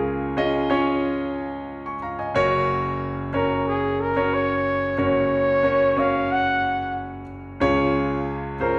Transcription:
Already playing: C#2 C#3 C#4 F4 G#4 A#4 C#5
0.37 C#4 F4 G#4 D#5
0.70 C#4 F4 G#4 C#5
1.86 G#5 C#6
2.02 F5 A#5
2.19 D#5 G#5
2.35 F#1 F#2 C#4 F#4 A#4 C#5
3.33 C#4 F#4 A#4 C#5
3.68 G#4
4.01 A#4
4.16 C#4 F#4 A#4 C#5
4.34 C#5
4.98 F#1 F#2 C#4 F#4 A#4 C#5
5.63 C#4 F#4 A#4 C#5
5.96 C#4 F#4 A#4 C#5 F5
6.32 F#5
7.60 C#2 C#3 C#4 F4 G#4 C#5
8.60 C#4 F4 G#4 A#4 C5

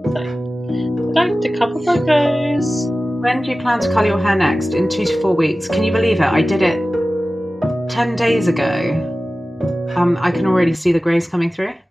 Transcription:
0.04 B2 B4
0.69 F#3 B3 D#4
0.97 A#4
1.29 G#4
1.94 B2 B4
2.25 D#5
2.58 F#3 B3 D#4
3.80 F#2 C#5
4.43 F#3 A#3 D#4
4.73 B4
5.05 A#4
5.69 F#2 C#5
6.31 F#3 A#3 D#4
6.62 B4
6.93 A#4
7.62 B2 D#5
8.28 F#3 B3 D#4
8.58 C#5
9.60 B2 C#5
10.33 F#3 B3 D#4 B4

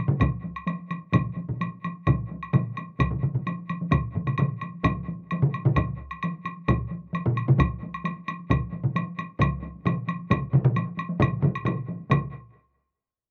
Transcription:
0.08 taiko low-mid, taiko mid
0.20 taiko, taiko low-mid, taiko mid, taiko high, high woodblock
0.33 taiko high
0.44 taiko high
0.56 high woodblock
0.67 taiko high, high woodblock
0.79 taiko high
0.90 taiko high, high woodblock
1.02 taiko high
1.13 taiko, taiko low-mid, taiko mid, taiko high, high woodblock
1.25 taiko high
1.36 taiko high
1.49 taiko low-mid, taiko mid
1.61 taiko high, high woodblock
1.72 taiko high
1.84 taiko high, high woodblock
2.07 taiko, taiko low-mid, taiko mid, taiko high, high woodblock
2.20 taiko high
2.31 taiko high
2.43 taiko high, high woodblock
2.53 taiko low-mid, taiko mid, taiko high, high woodblock
2.67 taiko high
2.77 taiko high, high woodblock
2.89 taiko high
2.99 taiko, taiko low-mid, taiko mid, taiko high, high woodblock
3.11 taiko low-mid, taiko mid, taiko high
3.23 taiko low-mid, taiko mid, taiko high
3.35 taiko low-mid, taiko mid
3.47 taiko high, high woodblock
3.58 taiko high
3.69 taiko high, high woodblock
3.81 taiko high
3.92 taiko, taiko low-mid, taiko mid, taiko high, high woodblock
4.15 taiko low-mid, taiko mid, taiko high
4.27 taiko low-mid, taiko mid, taiko high, high woodblock
4.38 taiko low-mid, taiko mid, taiko high, high woodblock
4.51 taiko high
4.61 taiko high, high woodblock
4.74 taiko high
4.83 taiko, taiko low-mid, taiko mid, taiko high, high woodblock
4.97 taiko high
5.08 taiko high
5.19 taiko high
5.31 taiko high, high woodblock
5.42 taiko low-mid, taiko mid
5.54 taiko high, high woodblock
5.65 taiko low-mid, taiko mid
5.76 taiko, taiko low-mid, taiko mid, taiko high, high woodblock
5.89 taiko high
6.11 taiko high, high woodblock
6.23 taiko high, high woodblock
6.34 taiko high
6.45 taiko high, high woodblock
6.57 taiko high
6.68 taiko, taiko low-mid, taiko mid, taiko high, high woodblock
6.79 taiko high
6.91 taiko high
7.02 taiko high
7.13 taiko high, high woodblock
7.26 taiko low-mid, taiko mid
7.36 taiko high, high woodblock
7.48 taiko low-mid, taiko mid
7.59 taiko, taiko low-mid, taiko mid, taiko high, high woodblock
7.70 taiko high
7.83 taiko high
7.94 taiko high, high woodblock
8.04 taiko high, high woodblock
8.16 taiko high
8.28 taiko high, high woodblock
8.40 taiko high
8.50 taiko, taiko low-mid, taiko mid, taiko high, high woodblock
8.62 taiko high
8.73 taiko high
8.84 taiko low-mid, taiko mid
8.96 taiko high, high woodblock
9.18 taiko high, high woodblock
9.40 taiko, taiko low-mid, taiko mid, taiko high, high woodblock
9.52 taiko high
9.63 taiko high
9.75 taiko high
9.86 taiko low-mid, taiko mid, taiko high, high woodblock
9.96 taiko high
10.08 taiko high, high woodblock
10.19 taiko high
10.30 taiko, taiko low-mid, taiko mid, taiko high, high woodblock
10.53 taiko low-mid, taiko mid, taiko high
10.65 taiko low-mid, taiko mid, taiko high
10.76 taiko high, high woodblock
10.87 taiko high
10.97 taiko high, high woodblock
11.09 taiko high
11.20 taiko, taiko low-mid, taiko mid, taiko high, high woodblock
11.31 taiko high
11.42 taiko low-mid, taiko mid, taiko high
11.55 taiko high, high woodblock
11.65 taiko low-mid, taiko mid, taiko high, high woodblock
11.88 taiko high
12.00 taiko high
12.10 taiko, taiko low-mid, taiko mid, taiko high, high woodblock

